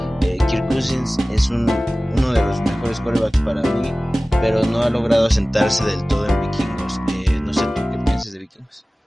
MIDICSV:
0, 0, Header, 1, 4, 480
1, 0, Start_track
1, 0, Tempo, 490838
1, 391, Time_signature, 4, 2, 24, 8
1, 8047, End_track
2, 0, Start_track
2, 0, Title_t, "Upright piano"
2, 0, Program_c, 0, 0
2, 0, Note_on_c, 0, 48, 67
2, 0, Note_on_c, 0, 64, 78
2, 0, Note_on_c, 0, 67, 72
2, 0, Note_on_c, 0, 70, 80
2, 0, Note_on_c, 0, 72, 84
2, 0, Note_on_c, 0, 74, 95
2, 167, Note_off_c, 0, 48, 0
2, 179, Note_off_c, 0, 64, 0
2, 179, Note_off_c, 0, 67, 0
2, 181, Note_off_c, 0, 70, 0
2, 181, Note_off_c, 0, 72, 0
2, 213, Note_off_c, 0, 74, 0
2, 381, Note_on_c, 0, 64, 88
2, 385, Note_on_c, 0, 65, 80
2, 391, Note_on_c, 0, 69, 76
2, 392, Note_on_c, 0, 72, 70
2, 397, Note_on_c, 0, 76, 95
2, 1030, Note_off_c, 0, 64, 0
2, 1032, Note_off_c, 0, 65, 0
2, 1035, Note_off_c, 0, 69, 0
2, 1036, Note_off_c, 0, 72, 0
2, 1039, Note_off_c, 0, 76, 0
2, 1635, Note_on_c, 0, 64, 81
2, 1639, Note_on_c, 0, 65, 81
2, 1642, Note_on_c, 0, 69, 75
2, 1646, Note_on_c, 0, 72, 78
2, 1648, Note_on_c, 0, 76, 88
2, 2096, Note_off_c, 0, 64, 0
2, 2099, Note_off_c, 0, 65, 0
2, 2100, Note_off_c, 0, 69, 0
2, 2102, Note_off_c, 0, 72, 0
2, 2103, Note_off_c, 0, 76, 0
2, 2302, Note_on_c, 0, 65, 84
2, 2305, Note_on_c, 0, 67, 75
2, 2306, Note_on_c, 0, 71, 73
2, 2307, Note_on_c, 0, 43, 77
2, 2310, Note_on_c, 0, 74, 71
2, 2313, Note_on_c, 0, 77, 95
2, 2951, Note_off_c, 0, 65, 0
2, 2953, Note_off_c, 0, 67, 0
2, 2953, Note_off_c, 0, 71, 0
2, 2955, Note_off_c, 0, 74, 0
2, 2956, Note_off_c, 0, 77, 0
2, 3047, Note_off_c, 0, 43, 0
2, 3554, Note_on_c, 0, 65, 89
2, 3558, Note_on_c, 0, 67, 72
2, 3560, Note_on_c, 0, 71, 72
2, 3563, Note_on_c, 0, 74, 74
2, 3569, Note_on_c, 0, 76, 92
2, 4016, Note_off_c, 0, 65, 0
2, 4018, Note_off_c, 0, 67, 0
2, 4019, Note_off_c, 0, 71, 0
2, 4020, Note_off_c, 0, 74, 0
2, 4023, Note_off_c, 0, 76, 0
2, 4221, Note_on_c, 0, 65, 80
2, 4225, Note_on_c, 0, 69, 76
2, 4228, Note_on_c, 0, 72, 76
2, 4229, Note_on_c, 0, 76, 72
2, 4233, Note_on_c, 0, 77, 92
2, 4871, Note_off_c, 0, 65, 0
2, 4873, Note_off_c, 0, 69, 0
2, 4874, Note_off_c, 0, 72, 0
2, 4875, Note_off_c, 0, 76, 0
2, 4876, Note_off_c, 0, 77, 0
2, 5477, Note_on_c, 0, 65, 90
2, 5482, Note_on_c, 0, 69, 77
2, 5483, Note_on_c, 0, 72, 72
2, 5485, Note_on_c, 0, 76, 76
2, 5490, Note_on_c, 0, 79, 91
2, 5664, Note_on_c, 0, 86, 70
2, 5669, Note_off_c, 0, 76, 0
2, 5669, Note_on_c, 0, 77, 61
2, 5672, Note_off_c, 0, 79, 0
2, 5937, Note_off_c, 0, 65, 0
2, 5940, Note_off_c, 0, 69, 0
2, 5940, Note_off_c, 0, 72, 0
2, 5950, Note_off_c, 0, 86, 0
2, 5952, Note_off_c, 0, 77, 0
2, 5961, Note_on_c, 0, 84, 71
2, 5968, Note_on_c, 0, 76, 64
2, 6138, Note_on_c, 0, 65, 82
2, 6139, Note_on_c, 0, 67, 78
2, 6142, Note_on_c, 0, 43, 72
2, 6145, Note_on_c, 0, 71, 78
2, 6146, Note_on_c, 0, 74, 75
2, 6149, Note_on_c, 0, 77, 99
2, 6421, Note_off_c, 0, 84, 0
2, 6424, Note_off_c, 0, 76, 0
2, 6789, Note_off_c, 0, 65, 0
2, 6790, Note_off_c, 0, 67, 0
2, 6792, Note_off_c, 0, 71, 0
2, 6793, Note_off_c, 0, 74, 0
2, 6794, Note_off_c, 0, 77, 0
2, 6884, Note_off_c, 0, 43, 0
2, 7396, Note_on_c, 0, 65, 84
2, 7396, Note_on_c, 0, 67, 75
2, 7400, Note_on_c, 0, 86, 70
2, 7401, Note_on_c, 0, 74, 77
2, 7402, Note_on_c, 0, 71, 77
2, 7406, Note_on_c, 0, 77, 94
2, 7569, Note_off_c, 0, 77, 0
2, 7574, Note_off_c, 0, 86, 0
2, 7575, Note_off_c, 0, 67, 0
2, 7583, Note_on_c, 0, 76, 66
2, 7584, Note_on_c, 0, 77, 73
2, 7588, Note_off_c, 0, 71, 0
2, 7588, Note_off_c, 0, 74, 0
2, 7589, Note_on_c, 0, 67, 61
2, 7857, Note_off_c, 0, 65, 0
2, 7868, Note_off_c, 0, 77, 0
2, 7869, Note_off_c, 0, 76, 0
2, 7872, Note_off_c, 0, 67, 0
2, 7883, Note_on_c, 0, 77, 74
2, 7887, Note_on_c, 0, 69, 59
2, 8047, Note_off_c, 0, 69, 0
2, 8047, Note_off_c, 0, 77, 0
2, 8047, End_track
3, 0, Start_track
3, 0, Title_t, "Slap bass"
3, 0, Program_c, 1, 36
3, 0, Note_on_c, 1, 28, 99
3, 320, Note_off_c, 1, 28, 0
3, 394, Note_on_c, 1, 29, 118
3, 645, Note_off_c, 1, 29, 0
3, 684, Note_on_c, 1, 31, 96
3, 841, Note_off_c, 1, 31, 0
3, 866, Note_on_c, 1, 33, 98
3, 1120, Note_off_c, 1, 33, 0
3, 1160, Note_on_c, 1, 35, 99
3, 1319, Note_off_c, 1, 35, 0
3, 1344, Note_on_c, 1, 36, 94
3, 1755, Note_off_c, 1, 36, 0
3, 1826, Note_on_c, 1, 30, 113
3, 2236, Note_off_c, 1, 30, 0
3, 2305, Note_on_c, 1, 31, 116
3, 2560, Note_off_c, 1, 31, 0
3, 2606, Note_on_c, 1, 33, 86
3, 2762, Note_off_c, 1, 33, 0
3, 2787, Note_on_c, 1, 35, 83
3, 3197, Note_off_c, 1, 35, 0
3, 3264, Note_on_c, 1, 38, 94
3, 3519, Note_off_c, 1, 38, 0
3, 3565, Note_on_c, 1, 36, 94
3, 3722, Note_off_c, 1, 36, 0
3, 3744, Note_on_c, 1, 28, 103
3, 4155, Note_off_c, 1, 28, 0
3, 4228, Note_on_c, 1, 29, 110
3, 4482, Note_off_c, 1, 29, 0
3, 4524, Note_on_c, 1, 33, 94
3, 4681, Note_off_c, 1, 33, 0
3, 4705, Note_on_c, 1, 38, 81
3, 5116, Note_off_c, 1, 38, 0
3, 5188, Note_on_c, 1, 36, 85
3, 5597, Note_off_c, 1, 36, 0
3, 5673, Note_on_c, 1, 30, 97
3, 6080, Note_off_c, 1, 30, 0
3, 6150, Note_on_c, 1, 31, 110
3, 6403, Note_off_c, 1, 31, 0
3, 6449, Note_on_c, 1, 33, 100
3, 6604, Note_off_c, 1, 33, 0
3, 6632, Note_on_c, 1, 35, 86
3, 7040, Note_off_c, 1, 35, 0
3, 7109, Note_on_c, 1, 38, 103
3, 7518, Note_off_c, 1, 38, 0
3, 7590, Note_on_c, 1, 35, 114
3, 7998, Note_off_c, 1, 35, 0
3, 8047, End_track
4, 0, Start_track
4, 0, Title_t, "Drums"
4, 211, Note_on_c, 9, 42, 76
4, 212, Note_on_c, 9, 38, 109
4, 214, Note_on_c, 9, 36, 96
4, 309, Note_off_c, 9, 42, 0
4, 310, Note_off_c, 9, 38, 0
4, 311, Note_off_c, 9, 36, 0
4, 392, Note_on_c, 9, 36, 115
4, 392, Note_on_c, 9, 42, 79
4, 490, Note_off_c, 9, 36, 0
4, 490, Note_off_c, 9, 42, 0
4, 688, Note_on_c, 9, 38, 109
4, 692, Note_on_c, 9, 42, 71
4, 786, Note_off_c, 9, 38, 0
4, 790, Note_off_c, 9, 42, 0
4, 873, Note_on_c, 9, 42, 118
4, 971, Note_off_c, 9, 42, 0
4, 1161, Note_on_c, 9, 38, 110
4, 1162, Note_on_c, 9, 42, 82
4, 1258, Note_off_c, 9, 38, 0
4, 1260, Note_off_c, 9, 42, 0
4, 1346, Note_on_c, 9, 36, 127
4, 1349, Note_on_c, 9, 42, 91
4, 1444, Note_off_c, 9, 36, 0
4, 1447, Note_off_c, 9, 42, 0
4, 1637, Note_on_c, 9, 38, 125
4, 1644, Note_on_c, 9, 42, 65
4, 1735, Note_off_c, 9, 38, 0
4, 1741, Note_off_c, 9, 42, 0
4, 1831, Note_on_c, 9, 42, 89
4, 1929, Note_off_c, 9, 42, 0
4, 2124, Note_on_c, 9, 42, 74
4, 2125, Note_on_c, 9, 38, 105
4, 2127, Note_on_c, 9, 36, 86
4, 2222, Note_off_c, 9, 42, 0
4, 2223, Note_off_c, 9, 38, 0
4, 2225, Note_off_c, 9, 36, 0
4, 2300, Note_on_c, 9, 42, 84
4, 2305, Note_on_c, 9, 36, 115
4, 2398, Note_off_c, 9, 42, 0
4, 2403, Note_off_c, 9, 36, 0
4, 2600, Note_on_c, 9, 38, 111
4, 2604, Note_on_c, 9, 42, 77
4, 2698, Note_off_c, 9, 38, 0
4, 2702, Note_off_c, 9, 42, 0
4, 2791, Note_on_c, 9, 42, 111
4, 2888, Note_off_c, 9, 42, 0
4, 3082, Note_on_c, 9, 38, 110
4, 3083, Note_on_c, 9, 42, 79
4, 3180, Note_off_c, 9, 38, 0
4, 3181, Note_off_c, 9, 42, 0
4, 3265, Note_on_c, 9, 36, 127
4, 3270, Note_on_c, 9, 42, 85
4, 3362, Note_off_c, 9, 36, 0
4, 3368, Note_off_c, 9, 42, 0
4, 3557, Note_on_c, 9, 38, 115
4, 3564, Note_on_c, 9, 42, 63
4, 3655, Note_off_c, 9, 38, 0
4, 3662, Note_off_c, 9, 42, 0
4, 3752, Note_on_c, 9, 42, 98
4, 3850, Note_off_c, 9, 42, 0
4, 4048, Note_on_c, 9, 42, 68
4, 4050, Note_on_c, 9, 38, 101
4, 4146, Note_off_c, 9, 42, 0
4, 4147, Note_off_c, 9, 38, 0
4, 4229, Note_on_c, 9, 36, 105
4, 4230, Note_on_c, 9, 42, 78
4, 4327, Note_off_c, 9, 36, 0
4, 4327, Note_off_c, 9, 42, 0
4, 4523, Note_on_c, 9, 38, 109
4, 4527, Note_on_c, 9, 42, 74
4, 4621, Note_off_c, 9, 38, 0
4, 4625, Note_off_c, 9, 42, 0
4, 4711, Note_on_c, 9, 42, 116
4, 4809, Note_off_c, 9, 42, 0
4, 5001, Note_on_c, 9, 38, 109
4, 5003, Note_on_c, 9, 42, 82
4, 5099, Note_off_c, 9, 38, 0
4, 5101, Note_off_c, 9, 42, 0
4, 5189, Note_on_c, 9, 36, 124
4, 5193, Note_on_c, 9, 42, 90
4, 5287, Note_off_c, 9, 36, 0
4, 5290, Note_off_c, 9, 42, 0
4, 5486, Note_on_c, 9, 38, 116
4, 5493, Note_on_c, 9, 42, 67
4, 5584, Note_off_c, 9, 38, 0
4, 5590, Note_off_c, 9, 42, 0
4, 5679, Note_on_c, 9, 42, 88
4, 5777, Note_off_c, 9, 42, 0
4, 5972, Note_on_c, 9, 42, 77
4, 5973, Note_on_c, 9, 36, 86
4, 5974, Note_on_c, 9, 38, 99
4, 6070, Note_off_c, 9, 42, 0
4, 6071, Note_off_c, 9, 36, 0
4, 6071, Note_off_c, 9, 38, 0
4, 6151, Note_on_c, 9, 36, 105
4, 6152, Note_on_c, 9, 42, 91
4, 6249, Note_off_c, 9, 36, 0
4, 6249, Note_off_c, 9, 42, 0
4, 6446, Note_on_c, 9, 38, 107
4, 6450, Note_on_c, 9, 42, 73
4, 6544, Note_off_c, 9, 38, 0
4, 6548, Note_off_c, 9, 42, 0
4, 6634, Note_on_c, 9, 42, 110
4, 6732, Note_off_c, 9, 42, 0
4, 6922, Note_on_c, 9, 38, 114
4, 6924, Note_on_c, 9, 42, 81
4, 7020, Note_off_c, 9, 38, 0
4, 7021, Note_off_c, 9, 42, 0
4, 7107, Note_on_c, 9, 36, 127
4, 7107, Note_on_c, 9, 42, 93
4, 7205, Note_off_c, 9, 36, 0
4, 7205, Note_off_c, 9, 42, 0
4, 7401, Note_on_c, 9, 38, 119
4, 7408, Note_on_c, 9, 42, 64
4, 7498, Note_off_c, 9, 38, 0
4, 7505, Note_off_c, 9, 42, 0
4, 7596, Note_on_c, 9, 42, 88
4, 7694, Note_off_c, 9, 42, 0
4, 7890, Note_on_c, 9, 42, 73
4, 7891, Note_on_c, 9, 36, 90
4, 7891, Note_on_c, 9, 38, 107
4, 7988, Note_off_c, 9, 42, 0
4, 7989, Note_off_c, 9, 36, 0
4, 7989, Note_off_c, 9, 38, 0
4, 8047, End_track
0, 0, End_of_file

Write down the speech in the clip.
eh, Kirk Cousins es un, uno de los mejores corebacks para mí pero no ha logrado asentarse del todo en Vikingos. Eh, no sé tú qué piensas de Vikingos.